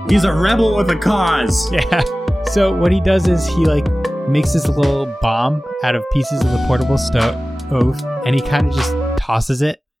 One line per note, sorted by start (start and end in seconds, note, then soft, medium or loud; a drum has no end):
0.00 4.79 B5 medium
0.05 3.19 E3 medium
0.05 3.20 A3 medium
0.09 1.45 A1 loud
0.09 3.21 B3 medium
0.09 3.22 C#4 medium
0.09 3.22 A4 medium
0.09 0.30 E5 loud
0.09 3.22 G5 medium
0.09 3.22 C#6 loud
0.09 kick loud
0.09 closed hi-hat medium
0.14 3.24 G4 medium
0.32 0.73 C#5 medium
0.49 closed hi-hat medium
0.71 0.91 B4 medium
0.89 1.70 A4 medium
0.89 cross-stick loud
0.89 closed hi-hat medium
1.27 closed hi-hat medium
1.49 1.87 A1 loud
1.49 kick medium
1.67 1.89 B4 medium
1.67 closed hi-hat medium
1.90 2.31 B4 medium
2.06 closed hi-hat medium
2.28 2.83 A1 loud
2.28 2.49 D5 loud
2.28 kick loud
2.47 3.08 E5 loud
2.47 cross-stick loud
2.47 closed hi-hat medium
2.85 3.23 E2 loud
2.85 kick medium
3.21 3.30 D3 medium
3.21 4.79 G3 medium
3.21 4.81 C5 medium
3.21 4.81 E5 medium
3.25 3.63 C2 loud
3.25 4.81 E3 medium
3.25 4.80 C4 medium
3.25 4.81 D4 medium
3.25 3.50 E5 loud
3.25 4.81 D6 loud
3.25 kick loud
3.25 closed hi-hat medium
3.30 4.82 G4 medium
3.48 3.89 C5 medium
3.64 4.02 C2 loud
3.64 kick loud
3.64 closed hi-hat medium
3.86 4.08 B4 medium
3.86 kick medium
4.05 4.47 C5 loud
4.05 cross-stick loud
4.05 closed hi-hat medium
4.43 4.81 C3 loud
4.43 5.63 D5 loud
4.43 kick medium
4.43 closed hi-hat medium
4.65 kick medium
4.83 kick loud
4.83 snare medium
5.64 5.86 B4 medium
5.84 6.25 C5 medium
6.23 6.43 E5 loud
6.37 9.18 E3 medium
6.37 9.18 A3 medium
6.37 9.18 D4 medium
6.37 9.18 F#5 medium
6.37 9.18 B5 medium
6.37 9.18 E6 medium
6.41 7.77 D2 loud
6.41 9.18 B3 medium
6.41 9.18 D4 medium
6.41 6.82 F#5 loud
6.41 kick loud
6.41 closed hi-hat medium
6.41 crash loud
6.46 9.18 F#4 medium
6.81 7.60 E5 loud
6.81 closed hi-hat medium
7.21 clap loud
7.21 closed hi-hat medium
7.59 closed hi-hat medium
7.81 8.19 D3 loud
7.81 kick medium
7.99 8.18 D5 medium
7.99 closed hi-hat medium
8.17 8.24 C#5 medium
8.22 8.39 B4 medium
8.38 8.76 B4 medium
8.38 closed hi-hat medium
8.60 9.15 D2 loud
8.60 kick medium
8.79 9.02 B4 medium
8.79 clap loud
8.79 closed hi-hat medium
9.01 9.18 C#5 medium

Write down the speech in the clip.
He's a rebel with a cause. Yeah. So what he does is he like makes this little bomb out of pieces of the portable stove and he kind of just tosses it.